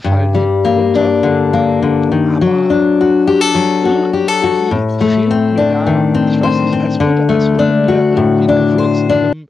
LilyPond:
\new Staff \with { instrumentName = "Steel-string acoustic guitar" } { \time 4/4 \key g \minor \tempo 4 = 103 << { r4 bes8 d'4 bes4. | r4 fis'8 g'16 a'8. fis'8 g'16 a'16 fis'8 | r4 c'8 d'4 c'8 c''8 c'8 | r4 d'8 fis'4 d'8 c''8 d'8 | } \\ { g,8 g4. d4 d8 ees8 | fis8 d'4. fis2 | a,8 a4. ees2 | d8 a4. a,2 | } >> }